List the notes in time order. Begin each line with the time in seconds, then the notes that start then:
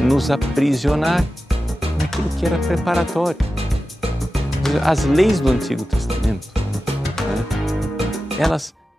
Already playing: D#2 F#3 A#3 D#4 A#4
0.10 shaker
0.24 low conga, shaker
0.41 C#2 F#3 A#3 D#4 A#4, kick, cross-stick, shaker
0.55 high bongo, shaker
0.73 high bongo, shaker
0.87 D#2, kick, low bongo, shaker
1.04 cross-stick, shaker
1.18 kick, low conga, shaker
1.37 shaker
1.50 A#1, kick, cross-stick, shaker
1.68 low bongo, shaker
1.82 D#2, cross-stick, high bongo, shaker
1.99 mid tom, shaker
2.14 C#2, cross-stick, clap
2.31 shaker
2.45 D#2 F#3 A#3 D#4 A#4, low conga, shaker
2.62 shaker
2.77 low conga, shaker
2.94 D#2 F#3 A#3 D#4 A#4, cross-stick, shaker
3.08 high bongo, shaker
3.26 high bongo, shaker
3.40 G#1, kick, low bongo
3.57 cross-stick, shaker
3.71 kick, low conga, shaker
3.90 shaker
4.03 A#1, cross-stick, shaker
4.21 low bongo, shaker
4.35 C#2, kick, cross-stick, high bongo, shaker
4.52 mid tom, shaker
4.66 D#2 F#3 A#3 D#4 A#4, cross-stick, clap
4.83 shaker
4.98 C#2 F3 C#4 D#4 G#4, kick, low conga, shaker
5.15 shaker
5.29 mid tom, low conga, shaker
5.46 G#1 F3 C#4 D#4 G#4, kick, cross-stick, shaker
5.61 high bongo, shaker
5.78 high bongo, shaker
5.93 A#1, kick, low bongo, shaker
6.10 cross-stick, shaker
6.23 kick, low conga, shaker
6.42 shaker
6.55 G#1, kick, cross-stick, open hi-hat
6.73 low bongo, shaker
6.87 C#2, cross-stick, hi-hat pedal, high bongo, shaker
7.05 mid tom, shaker
7.19 G#1 G#3 B3 D#4 A#4, cross-stick, clap, shaker
7.36 shaker
7.50 G#1 G#3 B3 D#4 A#4, low conga, shaker
7.68 shaker
7.82 low conga, shaker
7.99 A#1 G#3 B3 D#4 A#4, cross-stick, shaker
8.13 high bongo, shaker
8.31 cross-stick, high bongo, shaker
8.45 G#1, kick, clap, low bongo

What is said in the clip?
nos aprisionar naquilo que era preparatório. Ou seja, as leis do Antigo Testamento, não é? elas